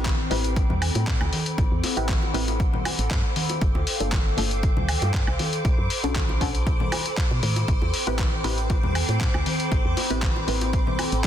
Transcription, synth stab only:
Already playing: C4 E4 G4 B4
0.30 C4 E4 G4 B4
1.97 C4 E4 G4 B4
2.34 C4 E4 G4 B4
4.00 A#3 D4 F4 A4
4.37 A#3 D4 F4 A4
6.03 C#4 D4 F#4 A4
6.41 C#4 D4 F#4 A4
8.07 C4 E4 G4 B4
8.44 C4 E4 G4 B4
10.10 C4 E4 G4 B4
10.47 C4 E4 G4 B4

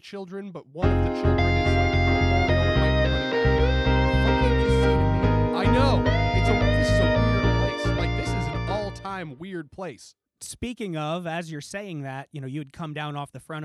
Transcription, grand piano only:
0.82 C4 D#4 F4 G#4
1.24 C4 D#4 F4 G#4
1.65 C4 D#4 F4 G4
2.07 C4 D#4 F4 G4
2.14 G#4
2.61 C4 D#4 F4 G#4
2.75 C4 D#4 G4 A#4
3.44 C4 D#4 G4 A#4
3.85 C4 D#4 G4 A#4
4.26 C4 D#4 G4 A#4
4.81 C4 D#4 G4 A#4
5.22 B3 D#4 G#4 A#4
5.64 B3 D#4 G#4 A#4
6.05 B3 D#4 G#4 B4
6.46 B3 D#4 G#4 A#4
7.01 B3 D#4 G#4 A#4
7.43 D4 F4 G#4 A#4
7.84 D4 F4 G#4 A#4
8.25 D4 F4 G#4 A#4
8.67 D4 F4 G#4 A#4
9.22 D4 F4 G#4 A#4

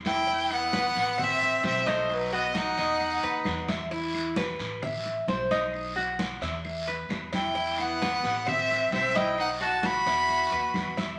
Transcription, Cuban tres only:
0.27 E4
0.73 B4
1.18 E5
1.63 C5
1.86 D#4
2.33 F#4
2.78 D#5
3.23 B4
3.68 E5
3.91 E4
4.37 B4
4.83 E5
5.28 C5
5.51 D#4
5.96 F#4
6.42 E5
6.88 B4
7.33 E5
7.55 E4
8.02 B4
8.47 E5
8.92 C5
9.15 D#4
9.61 F#4
10.07 E5
10.52 B4
10.97 E5

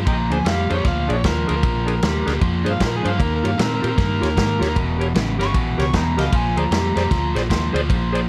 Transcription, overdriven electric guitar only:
0.06 A#2 F3
0.45 A#2 G3
0.70 A#2 G3
0.84 A#2 F3
1.24 A#2 F3
1.49 A#2 F3
1.63 A#2 F3
2.03 A#2 G3
2.27 A#2 G3
2.41 A#2 F3
2.80 A#2 F3
3.04 A#2 F3
3.18 D#3 A#3
3.58 D#3 C4
3.83 D#3 C4
3.98 D#3 A#3
4.36 D#3 A#3
4.62 D#3 A#3
4.76 E2 B2
5.14 E2 C#3
5.39 E2 C#3
5.54 E2 B2
5.93 E2 B2
6.17 E2 B2
6.32 A#2 F3
6.71 A#2 G3
6.95 A#2 G3
7.10 A#2 F3
7.50 A#2 F3
7.74 A#2 F3
7.89 A#2 F3

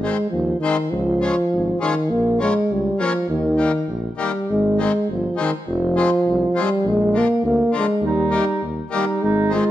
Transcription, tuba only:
Already playing: G#1
0.33 D#2
0.93 C#2
1.52 G#1
2.11 A#1
2.70 C#2
3.28 D#2
3.88 A#1
4.50 G#1
5.08 G1
5.67 F1
6.26 C2
6.84 A#1
7.43 D2
8.01 D#2
8.61 D#2
9.23 G#1

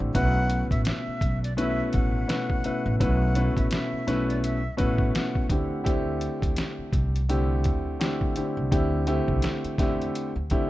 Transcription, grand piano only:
Already playing: D3 A3 C4 E4 G4
0.14 B2 A3 C#4 E4 B4
1.57 B2 A3 C#4 E4 B4
2.28 B2 A3 C#4 E4 B4
2.65 B2 A3 C#4 E4 B4
3.00 B2 A3 C#4 E4 B4
3.35 B2 A3 C#4 E4 B4
4.07 B2 A3 C#4 E4 B4
4.77 B2 A3 C#4 E4 B4
5.50 D3 A3 C4 E4 G4
5.84 D3 A3 C4 E4 G4
7.29 D3 A3 C4 E4 G4
7.99 D3 A3 C4 E4 G4
8.36 D3 A3 C4 E4 G4
8.71 D3 A3 C4 E4 G4
9.07 D3 A3 C4 E4 G4
9.79 D3 A3 C4 E4 G4
10.51 D3 A3 C4 E4 G4

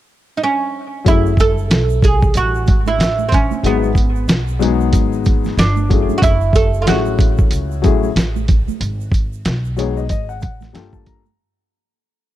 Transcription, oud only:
0.37 D#4
0.44 C#4
1.08 E4
1.40 A4
2.04 G#4
2.37 F#4
2.88 E4
3.29 C4
3.34 C#4
3.66 B3
5.59 D4
6.18 F#4
6.23 E4
6.56 A4
6.82 F4
6.88 F#4

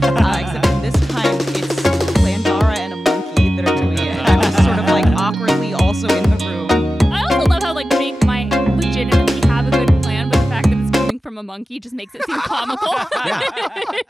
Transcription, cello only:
0.18 C#2
0.64 C2
1.85 F2
2.15 F#2
3.37 F#2
3.82 F2
4.27 F#2
4.58 F#2
5.03 A#2
5.49 C#3
5.79 F#2
6.24 F#2
6.70 D#2
7.00 C#2
8.22 C#2
8.67 C2
9.12 C#2
9.43 C#2
9.88 F2
10.33 G#2
10.64 C#2

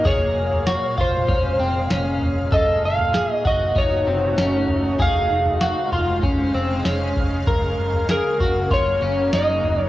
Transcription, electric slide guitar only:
0.07 C#5
1.01 C5
2.54 D#5
2.85 F5
3.33 D#5
3.47 D#5
3.78 C#5
5.02 F5
8.11 A#4
8.73 C#5
9.35 D#5
9.83 C#5

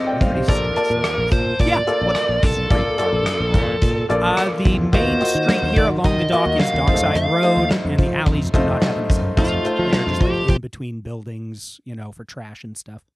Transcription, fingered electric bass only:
0.21 B1
0.49 A#1
0.90 A#2
1.18 A#1
1.32 A#2
1.60 A#2
2.01 A#1
2.29 A#1
2.43 C2
2.57 B1
2.71 A#1
3.13 A#1
3.40 A#1
3.54 A#2
3.82 A#2
4.10 A#1
4.65 E2
4.93 D#2
5.35 D#3
5.62 D#2
5.76 D#3
6.04 D#3
6.46 D#2
6.74 D#2
6.88 F2
7.01 F#2
7.15 F2
7.57 D#2
7.85 F2
7.99 F3
8.26 F2
8.54 F2
9.10 F#2
9.37 F2
9.79 F3
10.07 F2
10.21 F3
10.49 F3

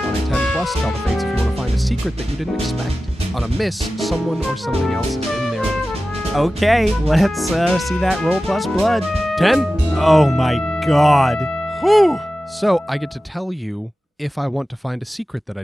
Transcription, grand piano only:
0.02 G#3 B3 D#4 F#4
1.05 G3 B3 C#4 F#5
2.47 G#3 B3 D#4 F#4
3.99 A#3 D#4 E4 G#4
4.72 A3 C4 D4 G4
5.02 A3 C4 D4 G4
6.24 A3 C#4 E4 G#4
7.36 G#3 B3 D#4 F#4
8.64 G#3 B3 D#4 F#4
9.39 G#3 B3 D#4 G#4
9.67 E2
9.74 E3
9.79 G#3
9.86 D#3
9.92 F#4

